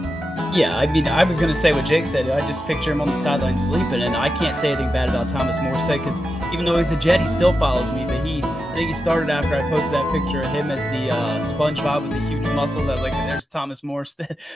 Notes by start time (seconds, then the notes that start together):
0.03 E2 E5
0.21 F#5
0.36 E3 G#3 B3 E4 G#5
0.54 B3 E4 A5
0.70 C#2 B2 G#5
0.88 A5
1.04 B1 E3 G#3 B3 E4 B5
1.22 B3 E4 C6
1.38 A1 A2 A4 C#6
1.55 A5
1.71 E3 A3 C#4 E4 G#5
1.89 C#4 E4 B5
2.05 E2 G#2 C#6
2.23 E5
2.39 A2 A3 C#4 E4 A5
2.57 C#6
2.72 B1 B2 B4 D6
3.05 F#3 B3 D4 F#4
3.24 A5
3.39 F#1 F#2 G#5
3.57 A5
3.73 F#3 B3 D4 F#4 B5
3.90 G#5
4.06 D2 D3 D5 A5
4.24 G#5
4.39 D3 A3 D4 F#4 F#5
4.57 E5
4.73 C#2 G#2 F#5
4.96 C#5
5.07 D2 F#2 A3 D4 F#4
5.39 E2 E5 G#5
5.57 A5
5.73 E3 G#3 B3 E4 B5
5.91 B3 E4 D6
6.06 C#2 F#2 C#6
6.24 G#5
6.40 B1 G#2 B3 E4 E5
6.58 B4
6.74 A1 A2 C#5 E5
6.92 D5
7.07 F#1 E3 A3 C#4 E4 E5
7.24 C#4 E4 F5
7.41 G#1 E2 E5
7.74 A1 E3 A3 C#4 E4
8.08 B1 B2 C#5
8.41 E3 B3 E4 F#4
8.59 E4 F#4 A#5
8.75 F#1 G#2 B5
8.93 G#5
9.09 F#2 B3 E4 E5
9.26 F#5
9.42 E2 B4 G#5
9.60 A5
9.75 E3 G#3 B3 E4 B5
9.93 B3 E4 C6
10.09 B1 F#2 B5
10.27 A5
10.43 G#2 B3 E4 G#5
10.61 F#5
10.76 A1 A2 A4 E5
10.94 D5
11.09 E3 A3 C#4 E4 B4
11.27 D5
11.43 E1 E2 C#5
11.61 E5
11.77 E3 A3 C#4 E4
11.95 C#4 E4
12.11 A1 A2 A4
12.44 E3 A3 C#4 E4 C#5 D5 A5
12.62 C5
12.78 E1 E2 C#5
12.97 E5
13.11 E3 A3 C#4 E4 C#5 A5
13.30 G5